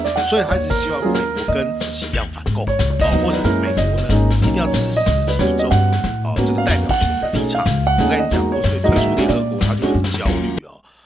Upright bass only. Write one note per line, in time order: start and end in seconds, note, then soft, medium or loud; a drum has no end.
0.00 0.46 E2 medium
0.51 1.45 D#2 medium
1.48 2.42 D#2 medium
2.47 2.78 G#2 medium
2.79 3.10 C#2 medium
3.11 3.43 D#2 medium
3.44 3.76 F#2 medium
3.77 4.08 F#1 medium
4.09 4.41 G#1 medium
4.41 4.73 B1 medium
4.74 5.06 A#1 medium
5.07 5.38 C#2 medium
5.39 5.71 D#2 medium
5.71 6.03 G2 medium
6.04 6.35 A2 medium
6.37 6.68 G#2 medium
6.68 6.88 F2 medium
6.90 muted upright bass stroke soft
7.01 7.21 D#2 medium
7.22 muted upright bass stroke soft
7.33 7.65 B1 medium
7.66 7.98 C#2 medium
7.98 8.30 D#2 medium
8.31 8.63 E2 medium
8.64 8.95 F#2 medium
8.96 9.16 G#2 medium
9.18 muted upright bass stroke soft
9.29 9.60 A#2 medium
9.62 9.81 G#2 medium
9.83 muted upright bass stroke soft
9.94 10.25 F#2 medium
10.25 10.57 D#2 medium